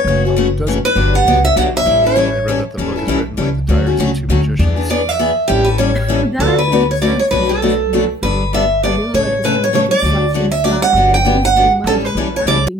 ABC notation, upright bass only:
X:1
M:3/4
L:1/8
Q:"Swing" 1/4=198
K:D
V:1 name="Upright bass" clef=bass
F,,,6 | G,,,2 C,,2 B,,,2 | A,,,6 | E,,,2 B,,,2 C,,2 |
D,,2 C,,2 D,,2 | E,,6 | A,,,6 | D,,6 |
B,,,6 | G,,,6 | A,,,6 | D,,6 |
G,,,6 | A,,,2 B,,,2 C,,2 |]